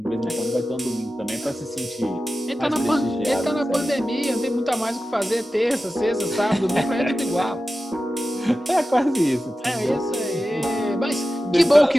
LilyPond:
<<
  \new Staff \with { instrumentName = "Grand piano" } { \time 4/4 \key b \lydian \tempo 4 = 122 <b dis' fis' ais'>1 | <b dis' fis' gis'>4. <ais cis' eis' gis'>2~ <ais cis' eis' gis'>8 | <b dis' fis' ais'>1 | <b dis' fis' gis'>4. <ais cis' eis' gis'>2~ <ais cis' eis' gis'>8 |
<b dis' fis' ais'>1 | <b dis' fis' gis'>4. <ais cis' eis' gis'>2~ <ais cis' eis' gis'>8 | }
  \new DrumStaff \with { instrumentName = "Drums" } \drummode { \time 4/4 r8 hho8 r8 hho8 r8 hho8 r8 hho8 | r8 hho8 r8 hho8 r8 hho8 r8 hho8 | r8 hho8 r8 hho8 r8 hho8 r8 hho8 | r8 hho8 r8 hho8 r8 hho8 r8 hho8 |
r8 hho8 r8 hho8 r8 hho8 r8 hho8 | r8 hho8 r8 hho8 r8 hho8 r8 hho8 | }
>>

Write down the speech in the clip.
De vez em é. quando vai ter um domingo também para se sentir ele tá mais na prestigiado. Ele tá na, pandemia, não tem muita mais o que fazer, terça, sexta, sábado, domingo, para ele é tudo igual. É quase isso. É entendeu? É isso aí. Mas que então, bom que.